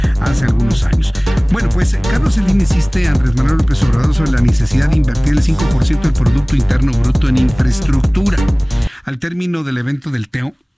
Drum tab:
CC |----------------|----------------|----------------|x---------------|
HH |xxoxxxoxxxoxxxox|xxoxxxoxxxoxxxox|xxoxxxoxxxoxxxox|xxoxxxoxxxoxxxox|
SH |xx-xxx-xxx-xxx-x|xx-xxx-xxx-xxx-x|xx-xxx-xxx-xxx-x|xx-xxx-xxx-xxx-x|
T2 |---o--o---------|---o--o---------|--oo--o---------|---o--o---------|
BD |o-o-o---o---o---|o---o---o---o---|o-o-o---o---o---|o---o---o---o---|

CC |----------------|
HH |xxoxxxoxxxoxxxox|
SH |xx-xxx-xxx-xxx-x|
T2 |---o--o---------|
BD |o-o-o---o---o---|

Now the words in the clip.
hace algunos años. Bueno, pues Carlos Slim insiste Andrés Manuel López Obrador sobre la necesidad de invertir el 5% del Producto Interno Bruto en infraestructura. Al término del evento del TEO,